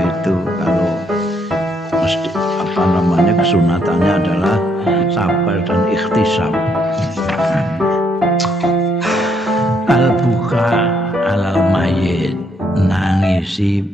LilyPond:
\new Staff \with { instrumentName = "Grand piano" } { \time 4/4 \key f \lydian \tempo 4 = 143 <e e' e''>4 <gis gis' b'>8 <e e' e''>4 <gis gis' b'>4 <e e' e''>8~ | <e e' e''>8 <e e' e''>4 <g g' a'>4 <g g' a'>4 <f f' f''>8 | <f f' f''>4 <aes aes' bes'>8 <ees ees' ees''>4 <g g' bes'>4 <f f' f''>8~ | <f f' f''>8 <f f' f''>4 <a a' c''>4 <a a' c''>4 <e e' e''>8 |
<e e' e''>4 <g g' b'>8 <e e' e''>4 <g g' a'>4 <f f' f''>8~ | <f f' f''>8 <f f' f''>4 <a a' c''>4 <a a' c''>4 <f f' f''>8 | <f f' f''>4 <b b' d''>8 <f f' f''>4 <b b' d''>4 <e e' e''>8 | <c e g>4. r8 <f, d a>8 r8 g''8 e''8 | }